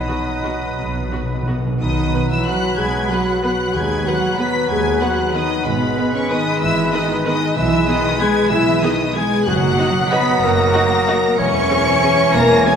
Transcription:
Already playing: B2 F#3 D#4 F#4 B4 D#5 B5 D#6
0.06 B2 B3 F#4 B4
0.23 B2
0.27 B2 F#5
0.40 B2
0.45 B2 B3 F#4 B4
0.57 B2
0.62 B2 F#4
0.73 B2
0.78 B1 B2
0.87 B2
0.93 B2 D#4
1.01 B2
1.09 B2 B3 F#4 B4
1.17 B2
1.26 B2 F#5
1.35 B2
1.43 B2 B4
1.47 B2 B3 F#4
1.60 B2
1.65 B2 F#4
1.80 B1 B2 D#3 F#3 D#4 B4 D#5 B5 D#6
1.97 B3
2.13 B3 B4
2.30 E3 E4 E5 F#5 E6
2.46 F#3 B3 F#4 B4 F#5 F#6
2.62 F#4
2.77 B1 B2 G#3 G#4 G#5 G#6
2.94 B3
3.09 F#3 B3 F#4 B4 F#5 F#6
3.27 F#5
3.43 F#3 B3 F#4 B4 F#5 F#6
3.59 F#4
3.74 D#2 D#3 F#3 G#3 G#4 B4 G#5 B5 G#6
3.90 B3
4.06 F#3 B3 F#4 B4 F#5 F#6
4.23 F#5
4.38 B3 B4 B5 B6
4.55 F#4
4.70 D#2 D#3 G#3 G#4 G#5 G#6
4.86 B3
5.01 F#3 B3 F#4 B4 F#5 F#6
5.18 F#5
5.34 D#3 B3 D#4 B4 D#5 D#6
5.51 F#4
5.65 G#1 G#2 B2 G#3 B3 B4 B5
5.81 B3
5.97 B3 B4
6.13 C#3 C#4 C#5 G#5 C#6
6.30 D#3 B3 D#4 B4 D#5 D#6
6.47 G#4
6.61 G#1 G#2 E3 E4 E5 E6
6.77 B3
6.93 D#3 B3 D#4 B4 D#5 D#6
7.09 G#5
7.25 D#3 B3 D#4 B4 D#5 D#6
7.41 G#4
7.55 B1 B2 E3 G#3 E4 B4 E5 B5 E6
7.71 B3
7.87 D#3 B3 D#4 G#4 B4 D#5 D#6
8.03 G#5
8.19 G#3 B3 G#4 B4 G#5 G#6
8.50 B1 B2 E3 E4 E5 E6
8.66 B3
8.82 D#3 B3 D#4 G#4 B4 D#5 D#6
8.99 G#5
9.14 G#3 B3 G#4 B4 G#5 G#6
9.32 G#4
9.45 F#1 F#2 F#3 F#4 D#5 F#5 F#6
9.63 A#3
9.78 D#4 F#4 D#5
9.96 F#5
10.11 B3 D#4 F#4 B4 D#5 B5 B6
10.27 F#4
10.42 F#1 F#2 A#3 A#4 A#5 A#6
10.57 A#3
10.73 D#4 F#4
10.90 F#5
11.07 D#4 F#4
11.22 F#4
11.38 E1 E2 E3 C#4 C#5 G#5 C#6 C#7
11.53 G#3
11.69 C#4 G#4 C#5
12.02 C#4 G#4 C#5
12.19 C#4
12.34 E1 E2 A#3 A#4 A#5 A#6
12.49 G#3
12.66 G#3 C#4 G#4 C#5 G#5 G#6

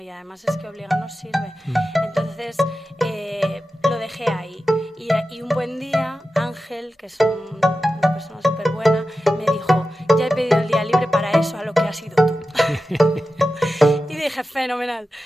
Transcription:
0.48 D5
0.91 F#5
1.34 G5
1.75 F#5
1.95 E5
2.17 D5
2.59 C#5
3.01 B4
3.43 D5
3.84 C#5
4.27 B4
4.68 A4
5.10 E5
5.51 D5
5.94 E5
6.36 D5
7.20 A4 E5
7.63 C#5 F#5
7.84 G#5
8.03 D5 F#5
8.45 C#5
8.65 B4
8.86 A4 E5
9.27 G#4 D5
9.48 C#5
9.69 F#4 B4
10.10 A4 C#5
10.31 D5
10.51 G#4 E5
10.73 C#5
10.93 F#4 B4
11.13 C#5
11.34 E4 D5
11.76 B4 E5
12.18 A4 F#5
12.59 B4 E5
13.00 A4 D5
13.41 C#5
13.62 B4
13.81 D3 A4 D5

